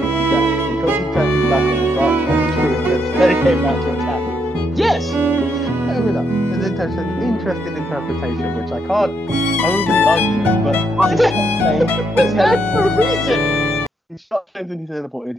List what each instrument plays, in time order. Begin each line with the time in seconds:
0.02 grand piano C#2, cello E4, violin E5
0.31 grand piano C#4 E4 A4
0.59 violin C#5
0.87 grand piano C#4 E4 A4, cello G#4, violin C#5
1.15 grand piano D2, cello F#4, violin D5
1.43 grand piano B3 D4 F#4
1.73 violin C#5
1.99 grand piano B3 D4 F#4, cello E4, violin B4
2.29 grand piano D#2, cello D#4
2.57 grand piano B3 F#4 A4, cello D#4
2.85 cello F#4
3.13 grand piano B3 F#4 A4, cello D#4
3.41 grand piano D#2, cello C#4
3.69 cello B3, grand piano B3 F#4 A4
3.97 cello B3, violin A4
4.27 grand piano B3 F#4 A4
4.55 grand piano E2, violin G#4
4.82 grand piano B3 E4 G#4, violin C#5
5.10 cello D4
5.38 grand piano B3 E4 G#4, cello C#4
5.67 grand piano B2, cello B3, violin B4
5.96 cello A3, grand piano B3 E4 G#4
6.25 cello G#3, violin B4
6.56 cello F#3, grand piano B3 E4 G#4
6.86 grand piano E2, cello F#3, violin A4
7.17 grand piano C#4 E4 A4
7.47 cello E3, violin B4
7.77 grand piano C#4 E4 A4, violin A4
8.08 grand piano E2, violin G#4
8.38 grand piano B3 E4 G#4, violin F#4
8.69 violin G#4
8.99 grand piano B3 E4 G#4
9.29 grand piano A1 A2, cello C#4, violin C#6
9.59 cello B3, violin B5
9.87 cello A3, grand piano C#4 E4 A4, violin A5
10.16 cello G#3, violin G#5
10.45 grand piano A1 A2, cello F#3, violin F#5
10.73 cello E3, violin E5
11.01 cello F#3, grand piano D4 F#4 B4, violin F#5
11.30 cello G#3, violin G#5
11.59 grand piano A1 A2, cello F#3, violin F#5
11.87 cello E3, violin E5
12.16 cello G#3, grand piano D4 G#4 B4, violin G#5
12.45 cello F#3, violin F#5
12.73 grand piano A1 A2
13.01 cello E3, violin E5
13.29 cello D3, grand piano D4 G#4 B4, violin D5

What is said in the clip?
this is that because he turned his back on the dark side, the druids then came out to attack. Yes. Fair enough. It's an interesting, interesting interpretation, which I can't overly argue with. But What? he shot flames, Was that tele- for a reason? he shot flames and he teleported.